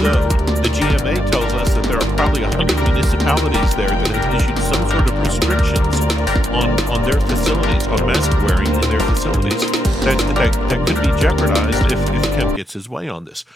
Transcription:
Already playing: D2 A#3 D4 F4 G4 A#4 D5
0.05 G3 D4 A#4, shaker
0.13 kick, closed hi-hat
0.22 shaker
0.30 kick, closed hi-hat, shaker
0.39 closed hi-hat
0.47 snare, closed hi-hat
0.56 shaker
0.64 snare, closed hi-hat, shaker
0.73 closed hi-hat
0.81 G1 G3 D4 A#4, open hi-hat
0.90 kick, snare
0.99 closed hi-hat, shaker
1.16 closed hi-hat, shaker
1.33 G1, snare, closed hi-hat, shaker
1.41 G3 D4 A#4, shaker
1.50 closed hi-hat
1.58 shaker
1.67 G1, kick, closed hi-hat, shaker
1.75 closed hi-hat
1.84 snare, closed hi-hat
1.92 shaker
2.01 G1, snare, closed hi-hat, shaker
2.09 closed hi-hat
2.18 G3 D4 A#4, closed hi-hat
2.26 kick
2.35 G5, closed hi-hat, shaker
2.52 F1, closed hi-hat, shaker
2.69 D2, snare, closed hi-hat, shaker
2.77 G3 D4 A#4, shaker
2.86 kick, closed hi-hat
2.95 shaker
3.03 kick, closed hi-hat, shaker
3.12 closed hi-hat
3.20 snare, closed hi-hat
3.29 shaker
3.37 snare, closed hi-hat, shaker
3.46 closed hi-hat
3.54 F1 G3 D4 A#4, open hi-hat
3.63 kick, snare
3.71 closed hi-hat, shaker
3.88 closed hi-hat, shaker
4.05 G1, snare, closed hi-hat, shaker
4.14 G3 D4 A#4, shaker
4.22 F1, closed hi-hat
4.31 shaker
4.39 G1 C5, kick, closed hi-hat, shaker
4.48 closed hi-hat
4.56 snare, closed hi-hat
4.65 shaker
4.73 G1, snare, closed hi-hat, shaker
4.82 closed hi-hat
4.91 G3 D4 A#4, closed hi-hat
4.99 kick
5.07 D5, closed hi-hat, shaker
5.25 F1, closed hi-hat, shaker
5.42 D2, snare, closed hi-hat, shaker
5.50 G3 D4 A#4, shaker
5.59 kick, closed hi-hat
5.67 shaker
5.76 kick, closed hi-hat, shaker
5.84 closed hi-hat
5.93 snare, closed hi-hat
6.01 shaker
6.10 snare, closed hi-hat, shaker
6.18 closed hi-hat
6.27 G1 G3 D4 A#4, open hi-hat
6.36 kick, snare
6.44 closed hi-hat, shaker
6.61 closed hi-hat, shaker
6.78 G1, snare, closed hi-hat, shaker
6.87 shaker
6.95 closed hi-hat
7.04 shaker
7.12 G1, kick, closed hi-hat, shaker
7.21 closed hi-hat
7.29 snare, closed hi-hat
7.38 shaker
7.46 G1, snare, closed hi-hat, shaker
7.55 closed hi-hat
7.63 G3 D4 A#4, closed hi-hat
7.72 kick
7.80 C5, closed hi-hat, shaker
7.97 F1, closed hi-hat, shaker
8.14 D2, snare, closed hi-hat, shaker
8.23 G3 D4 A#4, shaker
8.32 kick, closed hi-hat
8.40 shaker
8.49 kick, closed hi-hat, shaker
8.57 closed hi-hat
8.66 snare, closed hi-hat, shaker
8.74 shaker
8.83 snare, closed hi-hat, shaker
8.91 closed hi-hat
9.00 G1 G3 D4 A#4, open hi-hat
9.08 kick, snare
9.17 closed hi-hat, shaker
9.34 G2, kick, closed hi-hat, shaker
9.42 closed hi-hat
9.51 snare, closed hi-hat, shaker
9.59 snare, shaker
9.68 closed hi-hat, shaker
9.74 snare, shaker
9.85 G1 G3 C5, kick, closed hi-hat, crash, shaker
9.93 closed hi-hat
10.02 G3, snare, closed hi-hat
10.10 shaker
10.19 G1 D4, snare, closed hi-hat, shaker
10.27 closed hi-hat
10.36 G3 D4 G4 A#4, closed hi-hat
10.45 kick
10.53 D5, closed hi-hat, shaker
10.70 F1, closed hi-hat, shaker
10.87 D2 G3, snare, closed hi-hat, shaker
10.96 G3 D4 A#4, shaker
11.04 G3, kick, closed hi-hat
11.13 shaker
11.21 D4, kick, closed hi-hat, shaker
11.30 closed hi-hat
11.38 G4, snare, closed hi-hat
11.47 shaker
11.55 snare, closed hi-hat, shaker
11.64 closed hi-hat
11.72 G1 G3 D4 A#4, open hi-hat
11.81 kick, snare
11.89 G3, closed hi-hat, shaker
12.06 G3, closed hi-hat, shaker
12.23 G1 D4, snare, closed hi-hat, shaker
12.32 shaker
12.41 G4, closed hi-hat
12.49 shaker

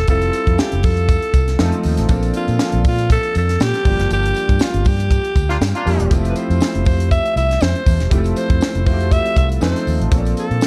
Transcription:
Already playing: G3 C4 E4 F4 A4
0.08 F1 G3 C4 E4 F4 A4, kick, closed hi-hat, tambourine
0.21 closed hi-hat, tambourine
0.33 closed hi-hat, tambourine
0.47 F2, kick, closed hi-hat
0.58 G4, snare, tambourine
0.72 F1, closed hi-hat
0.83 F2 A4, kick, open hi-hat, tambourine
0.97 closed hi-hat, tambourine
1.09 kick, closed hi-hat, tambourine
1.22 closed hi-hat
1.34 C2, kick, closed hi-hat, tambourine
1.48 snare, closed hi-hat
1.59 F2 F3 A3 C4 D#4 A4, snare, tambourine
1.72 closed hi-hat
1.83 D#2, open hi-hat, tambourine
1.97 A1, snare, closed hi-hat
2.09 A#1 F3 A#3 C4 D4 A4, kick, closed hi-hat, tambourine
2.23 closed hi-hat, tambourine
2.34 F4, closed hi-hat, tambourine
2.48 A#2, closed hi-hat, tambourine
2.59 snare, tambourine
2.72 A#1, closed hi-hat
2.84 A#2 F4, kick, open hi-hat, tambourine
2.98 closed hi-hat, tambourine
3.10 A4, kick, closed hi-hat, tambourine
3.23 closed hi-hat
3.35 F2 A4, closed hi-hat, tambourine
3.49 snare, closed hi-hat
3.60 A#2 G4, snare, tambourine
3.74 snare, closed hi-hat
3.84 G1 F3 G3 A#3 D4 G4, kick, open hi-hat, tambourine
3.99 F#1, snare, closed hi-hat
4.11 G1 G4, closed hi-hat, tambourine
4.23 closed hi-hat, tambourine
4.35 closed hi-hat, tambourine
4.49 G2, kick, closed hi-hat, tambourine
4.59 F4, snare, tambourine
4.74 G1, closed hi-hat
4.85 G2 G4, kick, open hi-hat, tambourine
5.00 closed hi-hat, tambourine
5.11 kick, closed hi-hat, tambourine
5.25 closed hi-hat
5.36 D2, kick, closed hi-hat, tambourine
5.49 A#3 D4 F4, snare, closed hi-hat
5.61 G2, snare, tambourine
5.75 A#3 D4 F4, closed hi-hat
5.86 F2 F3 G3 A#3 D4 G4, open hi-hat, tambourine
6.00 E1, closed hi-hat
6.10 F1 F3 A3 C4 E4 G4, kick, closed hi-hat, tambourine
6.25 closed hi-hat, tambourine
6.30 B4
6.36 C5, closed hi-hat, tambourine
6.50 F2, closed hi-hat, tambourine
6.60 snare, tambourine
6.75 F1, closed hi-hat
6.85 F2 C5, kick, open hi-hat, tambourine
7.00 closed hi-hat
7.11 E5, kick, closed hi-hat, tambourine
7.26 closed hi-hat
7.36 C2 E5, closed hi-hat, tambourine
7.49 snare, closed hi-hat, tambourine
7.61 F2 C5, snare, tambourine
7.75 closed hi-hat
7.86 E2, kick, open hi-hat, tambourine
8.00 E1, snare, closed hi-hat
8.10 F1 F3 A3 C4 E4 G4, kick, closed hi-hat, tambourine
8.18 A4
8.24 closed hi-hat, tambourine
8.36 C5, closed hi-hat, tambourine
8.50 F2, kick, closed hi-hat
8.61 snare, tambourine
8.75 F1, closed hi-hat
8.86 F2 F3 A3 C4 E4 F#4 C5, kick, open hi-hat, tambourine
8.93 G4
9.00 closed hi-hat, tambourine
9.11 E5, kick, closed hi-hat, tambourine
9.26 closed hi-hat
9.36 C2 E5, kick, closed hi-hat, tambourine
9.49 closed hi-hat, tambourine
9.60 F2 F3 A3 C4 D#4 G#4 C5, snare, tambourine
9.68 A4
9.76 snare, closed hi-hat
9.87 D#2, open hi-hat, tambourine
10.01 A1, closed hi-hat
10.10 A#1 F3 A#3 C4 C#4 A4, kick, closed hi-hat, tambourine
10.18 D4
10.25 closed hi-hat, tambourine
10.37 A4, closed hi-hat, tambourine
10.51 A#2, closed hi-hat
10.61 snare, tambourine

